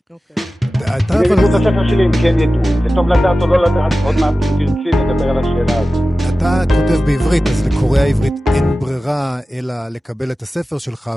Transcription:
0.37 snare
0.62 high tom
0.74 high tom
0.87 mid tom
1.00 mid tom
1.12 floor tom
1.25 floor tom
1.38 A#1 A#2 G#3 D#4 C5, kick, closed hi-hat
1.63 closed hi-hat
1.88 F4, closed hi-hat
2.13 D4, snare, closed hi-hat
2.39 D#4, closed hi-hat
2.64 D4, snare, closed hi-hat
2.89 C4, closed hi-hat
3.14 G1 G3 D4 F4 A#4, kick, closed hi-hat
3.40 closed hi-hat
3.65 G1 F4, closed hi-hat
3.91 D4, snare, closed hi-hat
4.16 D#4, snare, closed hi-hat
4.41 D4, snare, closed hi-hat
4.67 C4, closed hi-hat
4.92 F1 F3 D#4 G#4, kick, closed hi-hat
5.18 closed hi-hat
5.43 F4, closed hi-hat
5.68 D4, snare, closed hi-hat
5.93 D#4, closed hi-hat
6.19 D4, snare, closed hi-hat
6.44 C4, closed hi-hat
6.69 G#1 G#3 D#4 G4 C5, kick, closed hi-hat
6.95 closed hi-hat
7.20 G#1 F4, kick, closed hi-hat
7.46 D4, snare, closed hi-hat
7.71 D#4, kick, snare, closed hi-hat
7.96 D4, kick, closed hi-hat
8.21 C4, closed hi-hat
8.46 F1 F3 D#4 F4 G#4, kick, floor tom

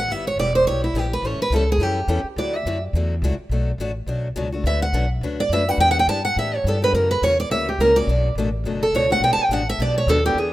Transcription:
Already playing: F#5
0.08 G1 G3 B3 E4 G4 E5
0.27 C#5
0.37 E1 G3 B3 E4 G4 D5
0.55 C5
0.65 B1 G3 B3 E4 G4 C#5
0.84 E4
0.94 A#1 G3 B3 E4 G4
1.13 B4
1.22 A1 E3 G3 C#4 E4 A4
1.27 C#5
1.38 B4, muted upright bass stroke
1.50 C#2 E3 G3 C#4 E4 A4
1.56 A4
1.72 G#4
1.78 F#2 E3 G3 C#4 E4 A4
1.83 G4
2.08 E2 E3 G3 C#4 E4 A4
2.24 muted upright bass stroke
2.36 D2 D3 F#3 A3 E4 F#4 D5
2.56 E5
2.66 F#2 D3 F#3 A3 E4 F#4
2.93 E2 D3 F#3 A3 E4 F#4
3.22 C#2 D3 F#3 A3 E4 F#4
3.38 muted upright bass stroke
3.49 B1 B2 F#3 A3 D4 F#4
3.78 A1 B2 F#3 A3 D4 F#4
4.06 B1 B2 F#3 A3 D4 F#4
4.36 C#2 B2 F#3 A3 D4 F#4
4.52 A3 D4 F#4
4.64 D2 D3 F#3 A3 D4 F#4 B4 E5
4.82 F#5
4.93 B1 D3 F#3 A3 D4 F#4 B4
5.21 D2 D3 F#3 A3 D4 F#4 B4
5.40 D5
5.49 F#2 D3 F#3 A3 D4 F#4 B4 E5
5.68 A3 D4 F#4 B4 F#5
5.78 E2 E3 B3 D4 G4 G5
5.91 F#5
5.99 G5
6.07 G2 E3 B3 D4 G4 A5
6.25 F#5
6.36 A2 E3 B3 D4 G4 E5
6.55 C#5
6.64 G2 E3 B3 D4 G4
6.68 A4
6.82 B3 D4 G4 B4
6.93 F#2 C#3 E3 A#3 C#4 F#4 A#4
7.11 B4
7.22 E2 C#3 E3 A#3 C#4 F#4 C#5
7.40 D5
7.50 D2 C#3 E3 A#3 C#4 F#4 E5
7.69 G4
7.78 C#2 C#3 E3 A#3 C#4 F#4 A#4
7.96 A#3 C#4 F#4 D5
8.07 B1 B2 F#3 A3 D4 F#4
8.35 A1 B2 F#3 A3 D4 F#4
8.64 F#1 B2 F#3 A3 D4 F#4
8.83 A4
8.92 C#2 B2 F#3 A3 D4 F#4 C#5
9.10 A3 D4 F#4 F#5
9.20 B1 B2 G3 B3 D4 F#4 G5
9.33 A5
9.37 muted upright bass stroke
9.44 G5
9.49 A1 B2 G3 B3 D4 F#4
9.53 F#5
9.69 E5
9.79 B1 B2 G3 B3 D4 F#4 D5
9.98 C#5
10.07 D#2 B2 G3 B3 D4 F#4 A4
10.25 B3 D4 F#4 G4
10.35 E2 E3 B3 D4
10.39 G#4

